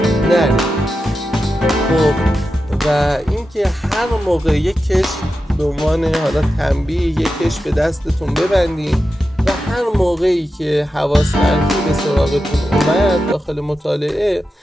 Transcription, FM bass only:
X:1
M:4/4
L:1/16
Q:"Swing 16ths" 1/4=108
K:Aphr
V:1 name="FM bass" clef=bass
A,,,2 z A,,, z G,,, z A,,, z A,,, G,,, A,,, z C,, A,,, F,,, | G,,,2 z G,,, F,,, F,,, z G,,, z2 G,,, G,,, z4 | G,,,2 z G,,, F,,, F,,, z G,,, z2 G,,, G,,, z2 A,,,2- | A,,,2 z A,,, A,,, A,,, z G,,, z2 A,,, A,,, z4 |
A,,,2 z A,,, G,,, G,,, z A,,, z8 | G,,,2 z G,,, F,,, F,,, z G,,, z2 G,,, G,,, z4 |]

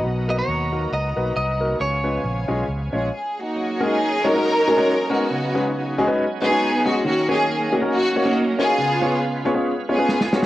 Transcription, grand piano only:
X:1
M:4/4
L:1/16
Q:"Swing" 1/4=138
K:F#
V:1 name="Grand piano"
z2 [A,DFB] z3 [A,DFA] z3 [A,DFB] z3 [A,DFA] z | z2 [G,CEB] z3 [G,CEG] z3 [G,CEc] z4 z | z2 [G,CDFA] z3 [G,CDFc] [G,CDFA] z2 [G,CDFG] [G,CDFc] z2 [G,CDFA] z | z2 [G,CDFB] z3 [G,CDFG] [G,CDFB] z2 [G,CDFB] [G,CDFc] z2 [G,CDFG] z |
z2 [A,CDFc] z3 [A,CDFG] [A,CDFA] z2 [A,CDFc] [A,CDFc] z2 [A,CDFc] z | z2 [B,CEGc] z3 [B,CEGc] [B,CEGc] z2 [B,CEGc] [B,CEGB] z2 [B,CEGc] z |]
V:2 name="Grand piano" clef=bass
B,,6 z8 z2 | C,6 z8 z2 | z16 | C,6 z8 z2 |
D,6 z8 z2 | C,6 z8 z2 |]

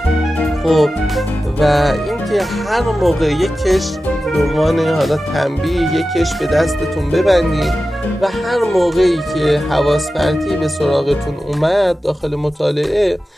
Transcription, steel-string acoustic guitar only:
X:1
M:3/4
L:1/8
Q:"Swing" 1/4=195
K:Abmix
V:1 name="Steel-string acoustic guitar"
[E,G,DEB] z [E,G,DEB] z [E,G,DEB] z | [E,G,CEA] z [E,G,CEA] z [E,G,CEA] z | [K:Bbm] [F,A,DFB] z [F,A,DFB] z [F,A,DFB] z | [=D,F,B,=DA] z [D,F,B,DA] z [D,F,B,DA] z |
[E,=G,B,=D=G] z [E,G,B,DG] z [E,G,B,DG] z | [=D,F,=B,=D=G] z [D,F,B,DG] z [D,F,B,DG] z | [D,F,B,DG] z [D,F,B,DG] z [D,F,B,DG] z | [F,CE=A] z [F,CEA] z [F,CEA] z |
[F,A,DFB] z [F,A,DFB] z [F,A,DFB] z | [F,A,DFB] z [F,A,DFB] z [F,A,DFB] z | [C,G,B,EB] z [C,G,B,EB] z [C,G,B,EB] z | [F,B,EFB] z [F,B,EFB] z [F,B,EFB] z |
[B,,F,A,DFB] z4 z |]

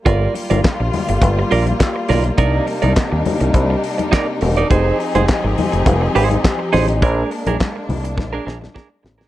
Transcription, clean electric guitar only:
X:1
M:4/4
L:1/16
Q:1/4=103
K:Gphr
V:1 name="Clean electric guitar"
[FBd]2 z [FBd] z6 [FBd] z3 [FBd] z | [EBd]2 z [EBd] z8 [EBd] z2 [EBd] | [EAc]2 z [EAc] z6 [EAc] z3 [EAc] z | [DAB]2 z [DAB] z4 z [DAB] [DAB] z [DAB] z2 [DAB] |]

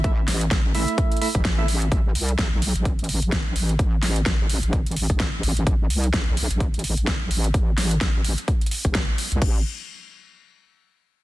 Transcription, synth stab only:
X:1
M:4/4
L:1/16
Q:"Swing 16ths" 1/4=128
K:Am
V:1 name="Synth stab"
[A,Ee] z4 z [A,Ee]4 [A,Ee] z2 [A,Ee] z2 | z16 | z16 | z16 |
z16 | z16 |]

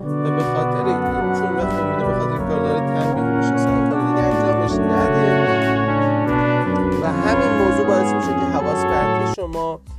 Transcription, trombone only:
X:1
M:3/4
L:1/8
Q:1/4=77
K:Bm
V:1 name="Trombone"
B,3 F, G,2 | ^A,2 C2 D2 | A,2 C D2 z | C2 B, C F,2 |]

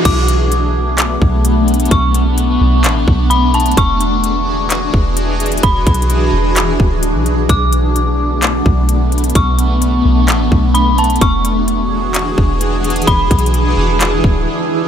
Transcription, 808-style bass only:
X:1
M:4/4
L:1/16
Q:1/4=129
K:Bdor
V:1 name="808-style bass" clef=bass
B,,,8- B,,,2 B,,,6 | B,,,6 B,,,2 A,,,2 B,,,6 | E,,,8- E,,,2 E,,,6 | E,,,2 B,,,4 E,,,4 D,,,3 B,,,3 |
B,,,8- B,,,2 B,,,6 | B,,,6 B,,,2 A,,,2 B,,,6 | E,,,8- E,,,2 E,,,6 | E,,,2 B,,,4 E,,,4 D,,,2 z4 |]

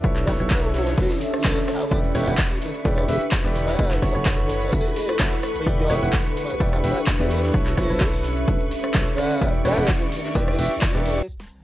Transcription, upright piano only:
X:1
M:4/4
L:1/16
Q:"Swing 16ths" 1/4=128
K:Edor
V:1 name="Upright piano"
[EABc]2 [EABc] [EABc]4- [EABc] [EABe] z3 [EABc] z3 | [EGBd]2 [EGBc] [EGBf] z4 [EGBd]2 [EGBe] z2 [EGBd]3 | [EFAB]2 [EFAc] [EFAc]4- [EFAc] [EFAe] z3 [EFAc] z3 | [EGBd]2 [EGBc] [EGBf] z4 [EGBd]2 [EGBe] z2 [EGBd]3 |
[EABc]2 [EABc] [EABc]4- [EABc] [EABe] z3 [EABc] z3 | [EGBd]2 [EGBc] [EGBf] z4 [EGBd]2 [EGBe] z2 [EGBd]3 |]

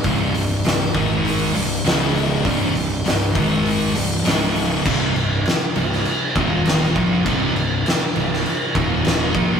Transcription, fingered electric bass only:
X:1
M:4/4
L:1/8
Q:1/4=100
K:Cm
V:1 name="Fingered electric bass" clef=bass
C,,, C,,, C,,, A,,,2 C,,, _D,,,2 | C,,, C,,, C,,, A,,,2 C,,, _D,,,2 | C,,, C,,, z C,,, z E,,,2 B,,, | C,,, C,,, z C,,, z E,,,2 B,,, |]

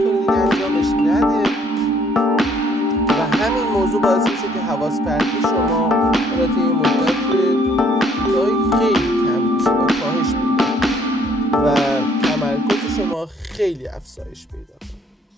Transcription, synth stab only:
X:1
M:4/4
L:1/8
Q:"Swing 16ths" 1/4=128
K:Gm
V:1 name="Synth stab"
z [B,DGA] z3 [B,DGA] z2 | z [B,DGA] z3 [B,DGA] z2 | z [B,DGA] z4 z [B,DGA] | z [B,DGA] z3 [B,DGA] z2 |
z [B,DGA] z3 [B,DGA] z2 | z [B,DGA] z3 [B,DGA] z2 | z [B,DGA] z6 |]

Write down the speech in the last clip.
کنه دیگه انجامش نده. و همین موضوع باعث میشه که حواس پرتی شما را مدت کوتاهی خیلی کم بشه و کاهش پیدا کنه. و تمرکز شما خیلی افزایش پیدا کنه.